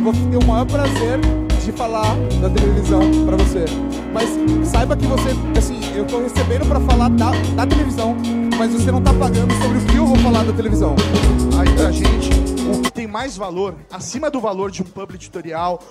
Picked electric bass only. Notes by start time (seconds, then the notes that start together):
0.13 F#1
0.41 G#1
0.69 G#1
2.03 G#1
2.30 B1
2.57 B1
2.85 B1
4.47 A#1
4.74 A#1
5.01 A#1
6.36 F2
6.63 C#2
6.90 F#1
7.17 F#1
8.79 F#1
9.06 G#1
9.33 G#1
10.15 F#1
10.68 A#1
10.95 F1
11.23 C#2
11.50 C#2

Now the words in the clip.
vou ter o maior prazer de falar da televisão pra você. Mas saiba que você, assim, eu tô recebendo pra falar da, da televisão, mas você não tá pagando sobre o que eu vou falar da televisão. Aí pra gente, o que tem mais valor, acima do valor de um pub editorial